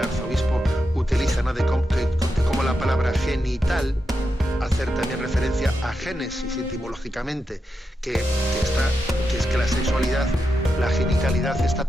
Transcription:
Already playing: grand piano G3 D#4 C5
0.03 finger snap, snare
0.34 sub bass C2, grand piano G3 D#4 C5, kick
0.65 sub bass D#2, grand piano G3 D#4 A#4, kick
1.12 sub bass A#1, grand piano G3 D#4 A#4, kick
1.28 cross-stick
1.59 sub bass D2, grand piano G3 D#4 A#4
1.90 sub bass D#2, grand piano G3 D#4 A#4, kick
2.21 snare
2.37 sub bass D2, grand piano G3 D#4 A#4, kick
2.53 finger snap, snare
2.84 sub bass D#2, grand piano G3 D#4 A#4
3.15 sub bass G#1, grand piano G#3 C4 A#4, kick, closed hi-hat, swell
3.62 sub bass G#1, grand piano G#3 C4 A#4, kick
3.78 closed hi-hat
4.09 sub bass G1, grand piano G#3 C4 A#4, finger snap, snare
4.40 sub bass G#1, grand piano G#3 C4 A#4, kick, closed hi-hat
4.71 kick, snare
4.87 grand piano G#3 C4 A#4
5.03 finger snap, snare, closed hi-hat
5.34 sub bass G#1, grand piano G#3 C4 A#4, kick
5.65 kick, crash
8.15 sub bass C2, ambient pad D#3 G3 C4 G4, grand piano G3 D#4 C5, marimba C5, kick, crash, high bongo, downlifter
8.31 high bongo
8.62 sub bass C2, grand piano G3 D#4 C5, marimba A#4, kick
8.78 cross-stick, closed hi-hat
9.09 sub bass A#1, marimba C5, finger snap, snare, high bongo, low bongo
9.40 sub bass C2, grand piano G3 D#4 C5, kick, closed hi-hat
9.71 snare
9.87 sub bass A#1, grand piano G3 D#4 C5, high bongo
10.03 marimba D#5, finger snap, snare, closed hi-hat
10.34 sub bass C2, kick, high bongo, low bongo
10.65 sub bass D#2, grand piano G3 D#4 A#4, ambient pad A#3 G4, kick, closed hi-hat, high bongo
10.81 high bongo
11.12 sub bass D#2, grand piano G3 D#4 A#4, marimba D#5, kick
11.28 closed hi-hat
11.43 marimba F5
11.59 sub bass D2, marimba F5, high bongo, low bongo

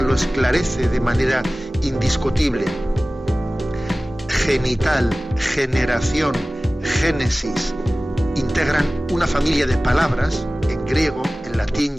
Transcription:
Already playing: grand piano E3 G3 B3 D4 F#4
0.10 fingered electric bass G1, kick
0.22 cross-stick, snare, closed hi-hat
0.41 kick
0.52 fingered electric bass A1, grand piano E3 G3 A3 C4 G4, closed hi-hat
0.81 grand piano E3 G3 A3 C4 G4, kick, closed hi-hat
1.13 grand piano E3 G3 A3 C4 G4, kick, closed hi-hat
1.44 cross-stick, snare, closed hi-hat
1.74 fingered electric bass A1, kick, closed hi-hat
1.92 grand piano E3 G3 A3 C4 G4
2.06 fingered electric bass E2, kick, closed hi-hat
2.36 kick, closed hi-hat
2.52 grand piano E3 G3 A3 C4 G4
2.67 cross-stick, snare, closed hi-hat
2.95 fingered electric bass G1, grand piano E3 G3 A3 C4 G4, kick, closed hi-hat
3.26 fingered electric bass A1, grand piano E3 G3 A3 C4 G4, kick, closed hi-hat
3.58 grand piano E3 G3 A3 C4 G4, closed hi-hat
3.89 cross-stick, snare, closed hi-hat
4.19 closed hi-hat
4.38 grand piano E3 G3 A3 C4 G4
4.50 snare, closed hi-hat
4.79 grand piano E3 G3 A3 C4 G4, kick, closed hi-hat
5.00 fingered electric bass G1, kick, closed hi-hat
5.11 cross-stick, snare, closed hi-hat
5.31 kick
5.43 closed hi-hat
5.72 fingered electric bass E1, grand piano E3 G3 B3 D4 F#4, kick, closed hi-hat
6.02 grand piano E3 G3 B3 D4 F#4, kick, closed hi-hat
6.34 cross-stick, snare, closed hi-hat
6.64 fingered electric bass G1, kick, closed hi-hat
6.82 grand piano E3 G3 B3 D4 F#4
6.95 fingered electric bass B1, kick, closed hi-hat
7.25 kick, closed hi-hat
7.43 grand piano E3 G3 B3 D4 F#4
7.56 cross-stick, snare, closed hi-hat
7.86 fingered electric bass F#1, grand piano E3 G3 B3 D4 F#4, kick, closed hi-hat
8.16 fingered electric bass E1, grand piano E3 G3 B3 D4 F#4, kick, closed hi-hat
8.48 grand piano E3 G3 B3 D4 F#4, closed hi-hat
8.79 cross-stick, snare, closed hi-hat
9.09 closed hi-hat
9.26 grand piano E3 G3 B3 D4 F#4
9.40 snare, closed hi-hat
9.69 grand piano E3 G3 B3 D4 F#4, kick, closed hi-hat
9.90 fingered electric bass G1, kick
10.01 cross-stick, snare, closed hi-hat
10.21 kick
10.31 fingered electric bass A1, grand piano E3 G3 A3 C4 G4, closed hi-hat
10.61 grand piano E3 G3 A3 C4 G4, kick, closed hi-hat
10.93 grand piano E3 G3 A3 C4 G4, kick, closed hi-hat
11.24 cross-stick, snare, closed hi-hat
11.54 fingered electric bass A1, kick, closed hi-hat
11.72 grand piano E3 G3 A3 C4 G4

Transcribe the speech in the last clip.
lo esclarece de manera indiscutible. Genital, generación, génesis, integran una familia de palabras en griego, en latín